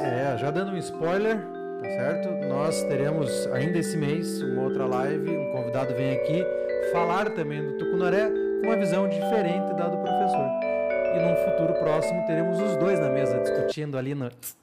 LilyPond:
\new Staff \with { instrumentName = "Vibraphone" } { \time 6/8 \key g \lydian \tempo 4. = 70 << { <f' f''>2~ <f' f''>8 r8 | d''4 b'8 cis''4 b'8 | a'4. g'4. | d''4 b'16 d''16 cis''4 b'16 g'16 |
a'4. g'4. | d''4 g''4. fis''8 | e''8 d''8 cis''16 e''16 d''4. | e''4 c''8 d''8 b'8 a'8 | } \\ { f8 g'8 ees'8 c'8 ees'8 g'8 | g8 a'8 fis'8 d'8 a'8 fis'8 | g8 fis'8 e'8 fis'8 e'8 fis'8 | b8 a'8 fis'8 a'8 fis'8 a'8 |
a8 a'8 g'8 e'8 a'8 g'8 | g8 b'8 fis'8 d'8 b'8 fis'8 | b8 a'8 fis'8 a'8 fis'8 a'8 | a8 g'8 d'8 g'8 d'8 g'8 | } >> }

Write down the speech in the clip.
É, já dando um spoiler, tá certo? Nós teremos ainda esse mês uma outra live, um convidado vem aqui falar também do Tucunaré com uma visão diferente da do professor. E num futuro próximo teremos os dois na mesa discutindo ali no